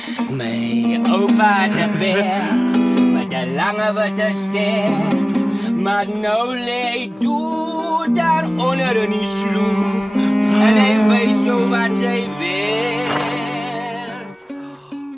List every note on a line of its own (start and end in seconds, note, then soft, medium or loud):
0.10 14.37 G3 soft
0.91 2.48 G#3 medium
2.46 3.16 G3 medium
3.16 3.27 G3 soft
3.26 3.63 F3 medium
3.61 3.72 G#3 soft
3.71 6.30 G3 medium
8.06 8.87 F3 medium
8.85 10.10 G3 medium
10.10 10.61 G#3 medium
10.61 10.75 A3 medium
10.75 10.90 G#3 medium
10.90 11.04 A3 medium
11.04 11.59 G#3 medium
11.58 12.25 G3 medium
12.23 14.32 D3 medium